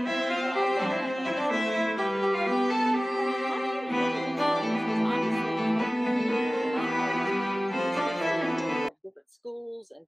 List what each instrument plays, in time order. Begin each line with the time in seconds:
0.05 viola C4, cello E4, violin C5 E5
0.29 cello F4, violin F5
0.54 cello G4, violin C5 G5
0.78 cello D4, violin D5
0.90 cello E4, violin E5
1.02 cello C4, violin C5
1.25 cello E4, violin E5
1.37 cello D4, violin D5
1.50 viola A3, cello E4, violin C5 E5
1.73 cello E4, violin E5
1.98 viola G3, cello G4, violin B4 G5
2.22 cello G4, violin G5
2.34 cello F4, violin F5
2.46 viola B3, cello G4, violin B4 G5
2.70 cello A4, violin A4 A5
2.94 viola C4, cello G4, violin G4 G5
3.90 viola E3, cello B3, violin G4 B4
4.13 cello C4, violin C5
4.38 cello D4, violin D5
4.62 cello A3, violin A4
4.74 cello B3, violin B4
4.86 cello A3, violin A4
5.09 cello B3, violin B4
5.22 cello A3, violin A4
5.33 cello B3, violin G4 B4
5.57 cello A3, violin A4
5.79 cello B3, viola B3, violin A4 B4
6.04 cello B3, violin B4
6.16 cello A3, violin A4
6.28 viola D#3, cello B3, violin A4 B4
6.53 cello C4, violin C5
6.76 viola E3, cello B3, violin G4 B4
7.25 viola G3
7.72 viola F3, cello C4, violin A4 C5
7.96 cello D4, violin D5
8.20 viola E3, cello E4, violin E5
8.44 cello B3, violin B4
8.57 cello C4, violin C5
8.68 viola D3, cello B3, violin A4 B4